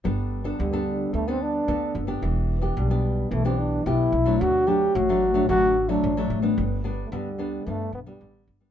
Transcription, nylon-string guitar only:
\new Staff \with { instrumentName = "Nylon-string guitar" } { \time 4/4 \key g \major \tempo 4 = 110 << { <b d' a'>8. <b d' a'>8 <b d' a'>4 <b d' a'>8. <b d' a'>8. <b d' g'>16~ | <b d' g'>8. <b d' g'>8 <b d' g'>4 <b d' g'>8. <b d' g'>8 r16 <fis a d'>16~ | <fis a d'>8 <fis a d'>8 r16 <fis a d'>8 <fis a d'>16 <fis a d'>8 r16 <fis a d'>8 <fis a d'>8 <g b d'>16~ | <g b d'>8 <g b d'>8 <g b d'>16 r16 <g b d'>8 <g b d'>8 r16 <g b d'>4 <g b d'>16 | } \\ { g4 d4 g4 d4 | e4 b,4 e4 b,4 | d4 a,4 d4 a,4 | g,4 d4 g,4 d4 | } >> }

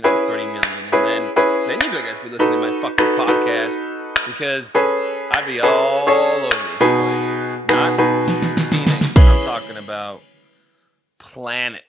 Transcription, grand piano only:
\new Staff \with { instrumentName = "Grand piano" } { \time 4/4 \key cis \minor \tempo 4 = 102 <cis' e' gis' b'>4~ <cis' e' gis' b'>16 r16 <cis' e' gis' b'>8 r16 <cis' e' gis' b'>4. r16 | <dis' fis' a' b'>8. r16 <dis' fis' a' b'>8 <dis' fis' a' b'>4. r4 | <cis' gis' a' b'>4~ <cis' gis' a' b'>16 r16 <cis' gis' a' b'>8 r16 <cis' gis' a' cis''>4~ <cis' gis' a' cis''>16 <b, dis' fis' gis' b'>8~ | <b, dis' fis' gis' b'>8. r16 <b, dis' fis' gis' b'>8 <b, dis' fis' gis' b'>4. r8 <cis' e' gis' b'>8 |
r1 | }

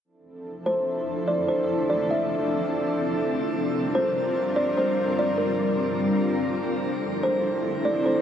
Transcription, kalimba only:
\new Staff \with { instrumentName = "Kalimba" } { \time 4/4 \key d \minor \tempo 4 = 146 r4. c''8 r4 d''8 c''8 | r8 d''8 e''4 r2 | r4. c''8 r4 d''8 c''8 | r8 d''8 bes'4 r2 |
r4. c''8 r4 d''8 c''8 | }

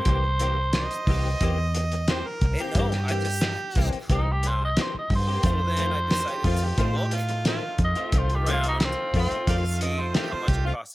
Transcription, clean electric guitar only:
\new Staff \with { instrumentName = "Clean electric guitar" } { \time 4/4 \key f \major \tempo 4 = 89 <e bes c' g'>16 r16 <e bes c' g'>16 r8. <e bes c' g'>16 r16 <e bes c' g'>16 r8. <e bes c' g'>16 r8 <bes c' g'>16 | <e bes c' g'>16 r16 <e bes c' g'>16 r8. <e bes c' g'>16 r16 <e bes c' g'>16 r8. <e bes c' g'>16 r8 <bes c' g'>16 | <ees a c' f'>16 r16 <ees a c' f'>16 r8. <ees a c' f'>16 r16 <ees a c' f'>16 r8. <ees a c' f'>16 r8 <a c' f'>16 | <ees a c' f'>16 r16 <ees a c' f'>16 r8. <ees a c' f'>16 r16 <ees a c' f'>16 r8. <ees a c' f'>16 r8 <a c' f'>16 | }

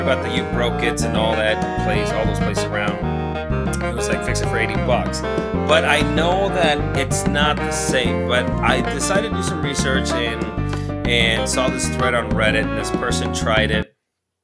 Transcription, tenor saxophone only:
\new Staff \with { instrumentName = "Tenor saxophone" } { \clef bass \time 4/4 \key bes \major \tempo 4 = 191 f8 ees4. d8 d8 bes,8 f8 | ees8 ges4. aes8 bes4 bes8 | aes8 f4 ees4 ees8 c8 ees8 | f8 aes4. g4 f8 r8 |
r8 a4 g8 f8 a4 c8 | bes,8 d4 ees8 f8 g4 d8 | ees4. f4. r4 | bes8 d'4 g'4 f'4. |
e'8 d'2 r4. | c'8 ees'4. g'8 c'4. | cis'8 ges'2 r4. | }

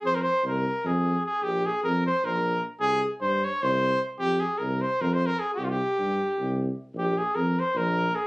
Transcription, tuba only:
\new Staff \with { instrumentName = "Tuba" } { \clef bass \time 7/8 \tempo 4 = 152 f,4 c,4 f,4. | bes,,4 f,4 bes,,4. | c,4 g,4 c,4. | f,4 c,4 f,4. |
c,4 g,4 c,4. | bes,,4 f,4 bes,,4. | }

